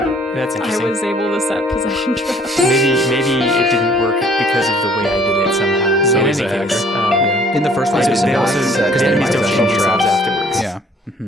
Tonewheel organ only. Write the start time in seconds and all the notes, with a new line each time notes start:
0.05 D#4 A#4 C5
5.01 G3 F4 A#4
9.94 F#3 G#4 B4
10.36 F4 G4 A#4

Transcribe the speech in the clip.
That's interesting. I was able to set possession traps. Maybe maybe it didn't work because of the way I did it somehow. Zoe's in any case, uh, yeah. In the first one, so they also because enemies don't kill possession themselves afterwards. Yeah.